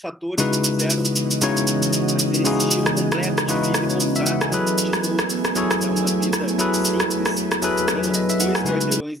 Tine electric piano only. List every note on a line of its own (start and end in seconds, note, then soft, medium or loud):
0.38 1.22 C#3 medium
0.38 1.22 G#3 medium
0.38 1.22 D#4 medium
0.38 1.22 E4 medium
0.38 1.23 F#4 medium
0.38 1.23 B4 medium
1.41 2.25 C#3 medium
1.41 2.25 G#3 medium
1.41 2.25 D#4 medium
1.41 2.26 E4 medium
1.41 2.26 F#4 medium
1.41 2.26 C#5 medium
2.44 3.28 C#3 medium
2.44 3.29 G#3 medium
2.44 3.29 D#4 medium
2.44 3.29 E4 medium
2.44 3.29 F#4 medium
2.44 3.30 G#4 medium
3.48 4.32 C#3 medium
3.48 4.32 G#3 medium
3.48 4.32 D#4 medium
3.48 4.33 E4 medium
3.48 4.33 F#4 medium
3.48 4.33 B4 medium
3.90 4.14 C#5 medium
4.16 4.26 E5 medium
4.27 4.41 F#5 medium
4.42 4.66 G#5 medium
4.52 5.35 F#3 medium
4.52 5.36 E4 medium
4.52 5.36 G#4 medium
4.52 5.36 A4 medium
4.52 5.37 B4 medium
5.55 6.39 F#3 medium
5.55 6.39 E4 medium
5.55 6.39 G#4 medium
5.55 6.40 A4 medium
5.55 6.40 C#5 medium
6.58 7.42 F#3 medium
6.58 7.43 E4 medium
6.58 7.43 G#4 medium
6.58 7.43 A4 medium
6.58 7.43 B4 medium
7.62 8.46 F#3 medium
7.62 8.46 E4 medium
7.62 8.46 G#4 medium
7.62 8.47 A4 medium
7.62 8.47 B4 loud
8.15 8.29 D#5 medium
8.30 8.40 E5 medium
8.41 8.55 F#5 medium
8.55 8.80 G#5 medium
8.64 9.00 C#3 medium
8.64 9.00 G#3 medium
8.64 9.00 D#4 medium
8.64 9.00 E4 medium
8.64 9.00 F#4 medium
8.69 9.00 B4 medium